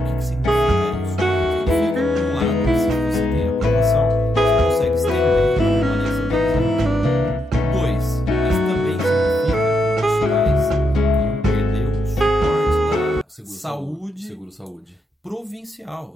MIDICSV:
0, 0, Header, 1, 5, 480
1, 0, Start_track
1, 0, Key_signature, 4, "major"
1, 0, Tempo, 488998
1, 1623, Time_signature, 4, 2, 24, 8
1, 12971, End_track
2, 0, Start_track
2, 0, Title_t, "Alto saxophone"
2, 0, Program_c, 0, 65
2, 467, Note_on_c, 0, 68, 101
2, 893, Note_off_c, 0, 68, 0
2, 1188, Note_on_c, 0, 66, 100
2, 1613, Note_off_c, 0, 66, 0
2, 1666, Note_on_c, 0, 64, 92
2, 1869, Note_off_c, 0, 64, 0
2, 1919, Note_on_c, 0, 61, 78
2, 2393, Note_on_c, 0, 63, 75
2, 2407, Note_off_c, 0, 61, 0
2, 2607, Note_off_c, 0, 63, 0
2, 2616, Note_on_c, 0, 64, 93
2, 2846, Note_on_c, 0, 63, 76
2, 2861, Note_off_c, 0, 64, 0
2, 3314, Note_off_c, 0, 63, 0
2, 4286, Note_on_c, 0, 68, 95
2, 4721, Note_off_c, 0, 68, 0
2, 4941, Note_on_c, 0, 68, 64
2, 5007, Note_on_c, 0, 66, 102
2, 5022, Note_off_c, 0, 68, 0
2, 5474, Note_off_c, 0, 66, 0
2, 5491, Note_on_c, 0, 64, 93
2, 5720, Note_on_c, 0, 61, 79
2, 5735, Note_off_c, 0, 64, 0
2, 6191, Note_off_c, 0, 61, 0
2, 6212, Note_on_c, 0, 63, 76
2, 6468, Note_on_c, 0, 64, 83
2, 6482, Note_off_c, 0, 63, 0
2, 6727, Note_on_c, 0, 62, 73
2, 6742, Note_off_c, 0, 64, 0
2, 7175, Note_off_c, 0, 62, 0
2, 8151, Note_on_c, 0, 66, 87
2, 8807, Note_off_c, 0, 66, 0
2, 8873, Note_on_c, 0, 71, 100
2, 9359, Note_on_c, 0, 69, 87
2, 9374, Note_off_c, 0, 71, 0
2, 9810, Note_off_c, 0, 69, 0
2, 9840, Note_on_c, 0, 68, 87
2, 10073, Note_on_c, 0, 66, 72
2, 10087, Note_off_c, 0, 68, 0
2, 10767, Note_off_c, 0, 66, 0
2, 11979, Note_on_c, 0, 68, 99
2, 12716, Note_on_c, 0, 66, 93
2, 12731, Note_off_c, 0, 68, 0
2, 12971, Note_off_c, 0, 66, 0
2, 12971, End_track
3, 0, Start_track
3, 0, Title_t, "Nylon-string guitar"
3, 0, Program_c, 1, 24
3, 0, Note_on_c, 1, 47, 47
3, 0, Note_on_c, 1, 51, 52
3, 0, Note_on_c, 1, 57, 48
3, 0, Note_on_c, 1, 61, 55
3, 185, Note_off_c, 1, 51, 0
3, 189, Note_off_c, 1, 57, 0
3, 191, Note_off_c, 1, 61, 0
3, 432, Note_on_c, 1, 51, 57
3, 438, Note_on_c, 1, 57, 56
3, 443, Note_on_c, 1, 61, 64
3, 643, Note_off_c, 1, 47, 0
3, 676, Note_on_c, 1, 42, 49
3, 1110, Note_off_c, 1, 51, 0
3, 1111, Note_off_c, 1, 57, 0
3, 1114, Note_off_c, 1, 61, 0
3, 1156, Note_on_c, 1, 51, 46
3, 1161, Note_on_c, 1, 57, 52
3, 1163, Note_on_c, 1, 61, 57
3, 1591, Note_off_c, 1, 51, 0
3, 1593, Note_off_c, 1, 61, 0
3, 1594, Note_off_c, 1, 57, 0
3, 1605, Note_off_c, 1, 42, 0
3, 1634, Note_on_c, 1, 52, 46
3, 1637, Note_on_c, 1, 56, 49
3, 1642, Note_on_c, 1, 59, 53
3, 1646, Note_on_c, 1, 63, 58
3, 2312, Note_off_c, 1, 56, 0
3, 2313, Note_off_c, 1, 59, 0
3, 2313, Note_off_c, 1, 63, 0
3, 2354, Note_on_c, 1, 56, 64
3, 2362, Note_on_c, 1, 59, 62
3, 2369, Note_on_c, 1, 63, 68
3, 2564, Note_off_c, 1, 52, 0
3, 2590, Note_on_c, 1, 47, 50
3, 3030, Note_off_c, 1, 56, 0
3, 3032, Note_off_c, 1, 59, 0
3, 3037, Note_off_c, 1, 63, 0
3, 3073, Note_on_c, 1, 56, 52
3, 3081, Note_on_c, 1, 59, 48
3, 3084, Note_on_c, 1, 63, 59
3, 3510, Note_off_c, 1, 56, 0
3, 3512, Note_off_c, 1, 59, 0
3, 3514, Note_off_c, 1, 63, 0
3, 3521, Note_off_c, 1, 47, 0
3, 3561, Note_on_c, 1, 57, 51
3, 3566, Note_on_c, 1, 60, 51
3, 3568, Note_on_c, 1, 64, 58
3, 3573, Note_on_c, 1, 71, 59
3, 4234, Note_off_c, 1, 60, 0
3, 4236, Note_off_c, 1, 64, 0
3, 4239, Note_off_c, 1, 71, 0
3, 4273, Note_on_c, 1, 60, 62
3, 4281, Note_on_c, 1, 64, 63
3, 4286, Note_on_c, 1, 71, 65
3, 4487, Note_off_c, 1, 57, 0
3, 4513, Note_on_c, 1, 52, 53
3, 4950, Note_off_c, 1, 60, 0
3, 4951, Note_off_c, 1, 71, 0
3, 4952, Note_off_c, 1, 64, 0
3, 4987, Note_on_c, 1, 60, 49
3, 4993, Note_on_c, 1, 64, 45
3, 5001, Note_on_c, 1, 71, 60
3, 5294, Note_off_c, 1, 60, 0
3, 5295, Note_off_c, 1, 64, 0
3, 5300, Note_off_c, 1, 71, 0
3, 5443, Note_off_c, 1, 52, 0
3, 5473, Note_on_c, 1, 44, 50
3, 5476, Note_on_c, 1, 52, 57
3, 5481, Note_on_c, 1, 59, 53
3, 5481, Note_on_c, 1, 63, 50
3, 6149, Note_off_c, 1, 52, 0
3, 6151, Note_off_c, 1, 59, 0
3, 6153, Note_off_c, 1, 63, 0
3, 6185, Note_on_c, 1, 52, 58
3, 6191, Note_on_c, 1, 59, 55
3, 6195, Note_on_c, 1, 63, 61
3, 6405, Note_off_c, 1, 44, 0
3, 6429, Note_on_c, 1, 44, 48
3, 6865, Note_off_c, 1, 52, 0
3, 6868, Note_off_c, 1, 59, 0
3, 6869, Note_off_c, 1, 63, 0
3, 6882, Note_off_c, 1, 44, 0
3, 6911, Note_on_c, 1, 52, 51
3, 6917, Note_on_c, 1, 58, 52
3, 6919, Note_on_c, 1, 62, 52
3, 7216, Note_off_c, 1, 52, 0
3, 7217, Note_off_c, 1, 58, 0
3, 7220, Note_off_c, 1, 62, 0
3, 7394, Note_on_c, 1, 47, 51
3, 7399, Note_on_c, 1, 61, 52
3, 7400, Note_on_c, 1, 57, 50
3, 7402, Note_on_c, 1, 63, 50
3, 8071, Note_off_c, 1, 57, 0
3, 8072, Note_off_c, 1, 63, 0
3, 8073, Note_off_c, 1, 61, 0
3, 8118, Note_on_c, 1, 57, 57
3, 8118, Note_on_c, 1, 61, 57
3, 8126, Note_on_c, 1, 63, 66
3, 8324, Note_off_c, 1, 47, 0
3, 8352, Note_on_c, 1, 54, 49
3, 8791, Note_off_c, 1, 57, 0
3, 8791, Note_off_c, 1, 61, 0
3, 8796, Note_off_c, 1, 63, 0
3, 8821, Note_on_c, 1, 57, 52
3, 8828, Note_on_c, 1, 61, 52
3, 8831, Note_on_c, 1, 63, 63
3, 9263, Note_off_c, 1, 57, 0
3, 9266, Note_off_c, 1, 63, 0
3, 9267, Note_off_c, 1, 61, 0
3, 9283, Note_off_c, 1, 54, 0
3, 9304, Note_on_c, 1, 45, 47
3, 9308, Note_on_c, 1, 61, 49
3, 9313, Note_on_c, 1, 64, 55
3, 9986, Note_off_c, 1, 61, 0
3, 9989, Note_off_c, 1, 64, 0
3, 10021, Note_on_c, 1, 56, 54
3, 10028, Note_on_c, 1, 61, 57
3, 10030, Note_on_c, 1, 64, 66
3, 10239, Note_off_c, 1, 45, 0
3, 10258, Note_on_c, 1, 45, 46
3, 10703, Note_off_c, 1, 56, 0
3, 10705, Note_off_c, 1, 61, 0
3, 10707, Note_off_c, 1, 64, 0
3, 10745, Note_on_c, 1, 56, 56
3, 10753, Note_on_c, 1, 61, 50
3, 10758, Note_on_c, 1, 64, 55
3, 11185, Note_off_c, 1, 56, 0
3, 11189, Note_off_c, 1, 61, 0
3, 11190, Note_off_c, 1, 64, 0
3, 11195, Note_off_c, 1, 45, 0
3, 11226, Note_on_c, 1, 56, 46
3, 11232, Note_on_c, 1, 60, 48
3, 11236, Note_on_c, 1, 66, 54
3, 11237, Note_on_c, 1, 69, 61
3, 11907, Note_off_c, 1, 60, 0
3, 11907, Note_off_c, 1, 66, 0
3, 11911, Note_off_c, 1, 69, 0
3, 11945, Note_on_c, 1, 60, 67
3, 11951, Note_on_c, 1, 66, 56
3, 12161, Note_off_c, 1, 56, 0
3, 12183, Note_on_c, 1, 51, 46
3, 12624, Note_off_c, 1, 60, 0
3, 12627, Note_off_c, 1, 66, 0
3, 12673, Note_on_c, 1, 60, 50
3, 12679, Note_on_c, 1, 66, 54
3, 12680, Note_on_c, 1, 69, 58
3, 12971, Note_off_c, 1, 51, 0
3, 12971, Note_off_c, 1, 60, 0
3, 12971, Note_off_c, 1, 66, 0
3, 12971, Note_off_c, 1, 69, 0
3, 12971, End_track
4, 0, Start_track
4, 0, Title_t, "Upright bass"
4, 0, Program_c, 2, 32
4, 0, Note_on_c, 2, 35, 83
4, 628, Note_off_c, 2, 35, 0
4, 675, Note_on_c, 2, 42, 81
4, 781, Note_off_c, 2, 42, 0
4, 904, Note_on_c, 2, 42, 79
4, 1395, Note_off_c, 2, 42, 0
4, 1395, Note_on_c, 2, 39, 65
4, 1501, Note_off_c, 2, 39, 0
4, 1637, Note_on_c, 2, 40, 85
4, 2550, Note_off_c, 2, 40, 0
4, 2595, Note_on_c, 2, 35, 80
4, 2701, Note_off_c, 2, 35, 0
4, 2824, Note_on_c, 2, 35, 75
4, 3307, Note_off_c, 2, 35, 0
4, 3307, Note_on_c, 2, 40, 75
4, 3416, Note_off_c, 2, 40, 0
4, 3547, Note_on_c, 2, 33, 77
4, 4465, Note_off_c, 2, 33, 0
4, 4504, Note_on_c, 2, 40, 89
4, 4615, Note_off_c, 2, 40, 0
4, 4736, Note_on_c, 2, 40, 77
4, 5219, Note_on_c, 2, 31, 76
4, 5233, Note_off_c, 2, 40, 0
4, 5332, Note_off_c, 2, 31, 0
4, 5462, Note_on_c, 2, 32, 83
4, 6382, Note_off_c, 2, 32, 0
4, 6418, Note_on_c, 2, 35, 80
4, 6531, Note_off_c, 2, 35, 0
4, 6664, Note_on_c, 2, 32, 75
4, 6886, Note_off_c, 2, 32, 0
4, 6900, Note_on_c, 2, 36, 85
4, 7124, Note_off_c, 2, 36, 0
4, 7139, Note_on_c, 2, 36, 65
4, 7252, Note_off_c, 2, 36, 0
4, 7386, Note_on_c, 2, 35, 84
4, 8305, Note_off_c, 2, 35, 0
4, 8346, Note_on_c, 2, 42, 77
4, 8456, Note_off_c, 2, 42, 0
4, 8584, Note_on_c, 2, 42, 73
4, 9064, Note_off_c, 2, 42, 0
4, 9064, Note_on_c, 2, 40, 72
4, 9175, Note_off_c, 2, 40, 0
4, 9307, Note_on_c, 2, 33, 84
4, 10225, Note_off_c, 2, 33, 0
4, 10269, Note_on_c, 2, 37, 84
4, 10377, Note_off_c, 2, 37, 0
4, 10507, Note_on_c, 2, 37, 76
4, 10990, Note_off_c, 2, 37, 0
4, 10990, Note_on_c, 2, 33, 65
4, 11098, Note_off_c, 2, 33, 0
4, 11232, Note_on_c, 2, 32, 85
4, 12147, Note_off_c, 2, 32, 0
4, 12186, Note_on_c, 2, 39, 87
4, 12296, Note_off_c, 2, 39, 0
4, 12427, Note_on_c, 2, 39, 76
4, 12912, Note_on_c, 2, 32, 68
4, 12927, Note_off_c, 2, 39, 0
4, 12971, Note_off_c, 2, 32, 0
4, 12971, End_track
5, 0, Start_track
5, 0, Title_t, "Drums"
5, 202, Note_on_c, 9, 42, 39
5, 300, Note_off_c, 9, 42, 0
5, 434, Note_on_c, 9, 36, 24
5, 437, Note_on_c, 9, 42, 29
5, 532, Note_off_c, 9, 36, 0
5, 535, Note_off_c, 9, 42, 0
5, 673, Note_on_c, 9, 36, 54
5, 673, Note_on_c, 9, 37, 52
5, 673, Note_on_c, 9, 42, 39
5, 771, Note_off_c, 9, 36, 0
5, 771, Note_off_c, 9, 37, 0
5, 771, Note_off_c, 9, 42, 0
5, 913, Note_on_c, 9, 42, 26
5, 1011, Note_off_c, 9, 42, 0
5, 1160, Note_on_c, 9, 37, 53
5, 1160, Note_on_c, 9, 42, 39
5, 1259, Note_off_c, 9, 37, 0
5, 1259, Note_off_c, 9, 42, 0
5, 1395, Note_on_c, 9, 36, 21
5, 1400, Note_on_c, 9, 42, 25
5, 1493, Note_off_c, 9, 36, 0
5, 1498, Note_off_c, 9, 42, 0
5, 1636, Note_on_c, 9, 36, 54
5, 1645, Note_on_c, 9, 42, 42
5, 1734, Note_off_c, 9, 36, 0
5, 1743, Note_off_c, 9, 42, 0
5, 1883, Note_on_c, 9, 42, 26
5, 1982, Note_off_c, 9, 42, 0
5, 2114, Note_on_c, 9, 37, 46
5, 2114, Note_on_c, 9, 42, 34
5, 2212, Note_off_c, 9, 37, 0
5, 2212, Note_off_c, 9, 42, 0
5, 2354, Note_on_c, 9, 36, 23
5, 2365, Note_on_c, 9, 42, 26
5, 2453, Note_off_c, 9, 36, 0
5, 2463, Note_off_c, 9, 42, 0
5, 2596, Note_on_c, 9, 36, 51
5, 2606, Note_on_c, 9, 42, 38
5, 2694, Note_off_c, 9, 36, 0
5, 2705, Note_off_c, 9, 42, 0
5, 2844, Note_on_c, 9, 37, 56
5, 2844, Note_on_c, 9, 42, 21
5, 2942, Note_off_c, 9, 37, 0
5, 2942, Note_off_c, 9, 42, 0
5, 3075, Note_on_c, 9, 42, 36
5, 3174, Note_off_c, 9, 42, 0
5, 3309, Note_on_c, 9, 36, 21
5, 3310, Note_on_c, 9, 42, 23
5, 3408, Note_off_c, 9, 36, 0
5, 3408, Note_off_c, 9, 42, 0
5, 3547, Note_on_c, 9, 37, 56
5, 3547, Note_on_c, 9, 42, 40
5, 3550, Note_on_c, 9, 36, 54
5, 3645, Note_off_c, 9, 37, 0
5, 3645, Note_off_c, 9, 42, 0
5, 3648, Note_off_c, 9, 36, 0
5, 3787, Note_on_c, 9, 42, 25
5, 3885, Note_off_c, 9, 42, 0
5, 4023, Note_on_c, 9, 42, 37
5, 4121, Note_off_c, 9, 42, 0
5, 4261, Note_on_c, 9, 42, 25
5, 4265, Note_on_c, 9, 36, 23
5, 4359, Note_off_c, 9, 42, 0
5, 4363, Note_off_c, 9, 36, 0
5, 4497, Note_on_c, 9, 37, 54
5, 4497, Note_on_c, 9, 42, 41
5, 4504, Note_on_c, 9, 36, 57
5, 4595, Note_off_c, 9, 37, 0
5, 4595, Note_off_c, 9, 42, 0
5, 4602, Note_off_c, 9, 36, 0
5, 4737, Note_on_c, 9, 42, 26
5, 4835, Note_off_c, 9, 42, 0
5, 4978, Note_on_c, 9, 37, 55
5, 4978, Note_on_c, 9, 42, 41
5, 5077, Note_off_c, 9, 37, 0
5, 5077, Note_off_c, 9, 42, 0
5, 5222, Note_on_c, 9, 36, 24
5, 5222, Note_on_c, 9, 42, 24
5, 5320, Note_off_c, 9, 42, 0
5, 5321, Note_off_c, 9, 36, 0
5, 5455, Note_on_c, 9, 42, 43
5, 5462, Note_on_c, 9, 36, 59
5, 5553, Note_off_c, 9, 42, 0
5, 5560, Note_off_c, 9, 36, 0
5, 5707, Note_on_c, 9, 42, 25
5, 5805, Note_off_c, 9, 42, 0
5, 5939, Note_on_c, 9, 37, 47
5, 5939, Note_on_c, 9, 42, 38
5, 6037, Note_off_c, 9, 37, 0
5, 6037, Note_off_c, 9, 42, 0
5, 6177, Note_on_c, 9, 42, 29
5, 6182, Note_on_c, 9, 36, 24
5, 6275, Note_off_c, 9, 42, 0
5, 6280, Note_off_c, 9, 36, 0
5, 6413, Note_on_c, 9, 42, 38
5, 6421, Note_on_c, 9, 36, 51
5, 6511, Note_off_c, 9, 42, 0
5, 6519, Note_off_c, 9, 36, 0
5, 6660, Note_on_c, 9, 37, 55
5, 6660, Note_on_c, 9, 42, 25
5, 6758, Note_off_c, 9, 37, 0
5, 6758, Note_off_c, 9, 42, 0
5, 6897, Note_on_c, 9, 42, 35
5, 6995, Note_off_c, 9, 42, 0
5, 7140, Note_on_c, 9, 42, 21
5, 7143, Note_on_c, 9, 36, 21
5, 7238, Note_off_c, 9, 42, 0
5, 7241, Note_off_c, 9, 36, 0
5, 7378, Note_on_c, 9, 37, 56
5, 7378, Note_on_c, 9, 42, 38
5, 7386, Note_on_c, 9, 36, 56
5, 7476, Note_off_c, 9, 37, 0
5, 7476, Note_off_c, 9, 42, 0
5, 7484, Note_off_c, 9, 36, 0
5, 7620, Note_on_c, 9, 42, 24
5, 7719, Note_off_c, 9, 42, 0
5, 7859, Note_on_c, 9, 42, 36
5, 7957, Note_off_c, 9, 42, 0
5, 8107, Note_on_c, 9, 36, 25
5, 8107, Note_on_c, 9, 42, 25
5, 8205, Note_off_c, 9, 36, 0
5, 8205, Note_off_c, 9, 42, 0
5, 8341, Note_on_c, 9, 37, 51
5, 8341, Note_on_c, 9, 42, 40
5, 8346, Note_on_c, 9, 36, 59
5, 8439, Note_off_c, 9, 37, 0
5, 8439, Note_off_c, 9, 42, 0
5, 8444, Note_off_c, 9, 36, 0
5, 8594, Note_on_c, 9, 42, 26
5, 8692, Note_off_c, 9, 42, 0
5, 8828, Note_on_c, 9, 37, 49
5, 8828, Note_on_c, 9, 42, 39
5, 8926, Note_off_c, 9, 37, 0
5, 8926, Note_off_c, 9, 42, 0
5, 9062, Note_on_c, 9, 42, 25
5, 9066, Note_on_c, 9, 36, 21
5, 9160, Note_off_c, 9, 42, 0
5, 9164, Note_off_c, 9, 36, 0
5, 9298, Note_on_c, 9, 42, 43
5, 9305, Note_on_c, 9, 36, 57
5, 9397, Note_off_c, 9, 42, 0
5, 9403, Note_off_c, 9, 36, 0
5, 9544, Note_on_c, 9, 42, 26
5, 9642, Note_off_c, 9, 42, 0
5, 9786, Note_on_c, 9, 37, 53
5, 9786, Note_on_c, 9, 42, 40
5, 9884, Note_off_c, 9, 37, 0
5, 9884, Note_off_c, 9, 42, 0
5, 10024, Note_on_c, 9, 42, 27
5, 10027, Note_on_c, 9, 36, 25
5, 10123, Note_off_c, 9, 42, 0
5, 10125, Note_off_c, 9, 36, 0
5, 10267, Note_on_c, 9, 36, 56
5, 10268, Note_on_c, 9, 42, 38
5, 10365, Note_off_c, 9, 36, 0
5, 10366, Note_off_c, 9, 42, 0
5, 10507, Note_on_c, 9, 37, 53
5, 10507, Note_on_c, 9, 42, 25
5, 10605, Note_off_c, 9, 37, 0
5, 10605, Note_off_c, 9, 42, 0
5, 10753, Note_on_c, 9, 42, 37
5, 10851, Note_off_c, 9, 42, 0
5, 10991, Note_on_c, 9, 36, 21
5, 11000, Note_on_c, 9, 42, 23
5, 11089, Note_off_c, 9, 36, 0
5, 11098, Note_off_c, 9, 42, 0
5, 11231, Note_on_c, 9, 36, 58
5, 11234, Note_on_c, 9, 37, 58
5, 11234, Note_on_c, 9, 42, 43
5, 11330, Note_off_c, 9, 36, 0
5, 11332, Note_off_c, 9, 37, 0
5, 11332, Note_off_c, 9, 42, 0
5, 11467, Note_on_c, 9, 42, 22
5, 11565, Note_off_c, 9, 42, 0
5, 11713, Note_on_c, 9, 42, 33
5, 11812, Note_off_c, 9, 42, 0
5, 11949, Note_on_c, 9, 36, 22
5, 11954, Note_on_c, 9, 42, 26
5, 12048, Note_off_c, 9, 36, 0
5, 12052, Note_off_c, 9, 42, 0
5, 12191, Note_on_c, 9, 36, 56
5, 12196, Note_on_c, 9, 37, 53
5, 12196, Note_on_c, 9, 42, 41
5, 12289, Note_off_c, 9, 36, 0
5, 12294, Note_off_c, 9, 37, 0
5, 12294, Note_off_c, 9, 42, 0
5, 12437, Note_on_c, 9, 42, 22
5, 12535, Note_off_c, 9, 42, 0
5, 12679, Note_on_c, 9, 37, 53
5, 12679, Note_on_c, 9, 42, 40
5, 12777, Note_off_c, 9, 37, 0
5, 12777, Note_off_c, 9, 42, 0
5, 12913, Note_on_c, 9, 36, 22
5, 12921, Note_on_c, 9, 42, 26
5, 12971, Note_off_c, 9, 36, 0
5, 12971, Note_off_c, 9, 42, 0
5, 12971, End_track
0, 0, End_of_file